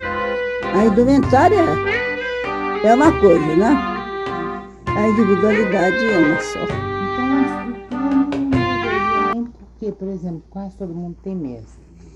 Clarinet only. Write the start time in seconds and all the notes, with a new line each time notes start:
0.03 B4
1.16 G4
1.24 F4
1.55 G4
1.86 B4
2.16 B4
2.22 C5
2.30 B4
2.45 G4
2.76 G#4
3.06 G4
3.36 F4
3.60 G4
3.67 F4
3.89 G#4
3.97 G4
4.87 F4
5.19 G4
5.49 B4
5.72 D5
5.80 C5
6.41 G#4
6.72 G4
8.53 F4
8.83 G4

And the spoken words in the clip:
A indumentária é uma coisa, né? A individualidade é uma só. Então, antes do turno, não deveria nem porque, por exemplo, quase todo mundo tem mestre.